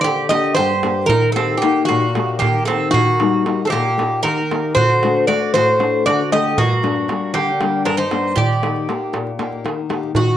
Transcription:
Already playing: A#3 D4 G4
0.01 D3 G4 D5, darbuka tek
0.18 darbuka tek
0.29 A#3 D4 G4 D#5, darbuka tek
0.55 G2 G4 C5, darbuka tek
0.83 A#3 D4 G4, darbuka tek
1.06 D#3 D#4 A#4, darbuka dum
1.23 darbuka tek
1.32 A#3 C4 A4, darbuka tek
1.36 D#4 G4
1.50 darbuka tek
1.57 G4
1.62 A#3 D#4 G4, darbuka tek
1.76 darbuka tek
1.85 A#3 F#4, darbuka tek
1.90 A#2
2.15 A#3 D#4 G4, darbuka tek
2.29 darbuka tek
2.39 D#3 A#3 G4, darbuka tek, darbuka dum
2.55 darbuka tek
2.65 A#3 C4 D#4 A4, darbuka tek
2.70 G4
2.91 D#3 A#3 F#4, darbuka dum
3.20 G3 A#3 D#4, darbuka tek
3.33 darbuka tek
3.46 A#3 D#4 G4, darbuka tek
3.65 C4 A4
3.70 A#2 A#3 G4, darbuka tek
3.86 darbuka tek
3.98 A#3 D#4 G4, darbuka tek
4.23 D#3 D#4 A#4, darbuka tek
4.51 A#3 D#4 G4, darbuka tek
4.75 D3 F#4 C5, darbuka dum
5.03 A3 D4 F#4, darbuka tek
5.16 darbuka tek
5.27 A3 D4 F#4 D5, darbuka tek
5.54 A2 F#4 C5, darbuka tek
5.68 darbuka tek
5.79 A3 D4 F#4, darbuka tek
6.06 D3 F#4 D5, darbuka tek
6.32 A3 D4 F#4 G4 D#5, darbuka tek
6.58 G2 A#3 F#4, darbuka dum
6.82 G3 A#3 D4, darbuka tek
6.96 darbuka tek
7.08 G3 A#3 D4, darbuka tek
7.34 D3 A#3 G4, darbuka tek
7.48 darbuka tek
7.60 G3 A#3 D4, darbuka tek
7.85 G2 D4 A#4, darbuka tek
7.97 D#4 C5
8.11 G3 A#3 D4, darbuka tek
8.36 D#3 G4 D5, darbuka dum
8.50 darbuka tek
8.62 A#3 D#4 G4, darbuka tek
8.76 darbuka tek
8.89 A#3 D#4 G4, darbuka tek
9.13 A#2, darbuka tek
9.27 darbuka tek
9.39 A#3 D#4 G4, darbuka tek
9.52 darbuka tek
9.64 D#3, darbuka tek
9.89 A#3 D#4 G4, darbuka tek
10.03 darbuka tek
10.15 D#3 F#4, darbuka dum

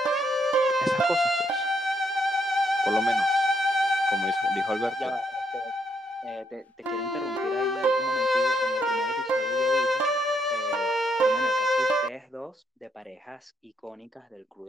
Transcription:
0.05 C5 D5
0.14 D5
0.22 C5
0.53 C5
1.00 F5
1.49 G5
6.84 F4
7.17 D4
7.34 G4
7.76 D5
7.83 C5
8.81 A#4
8.85 A#4
9.28 C5
9.33 C5
10.00 D5
10.05 D5
10.73 A#4
11.18 C5
11.23 C5
11.90 D5

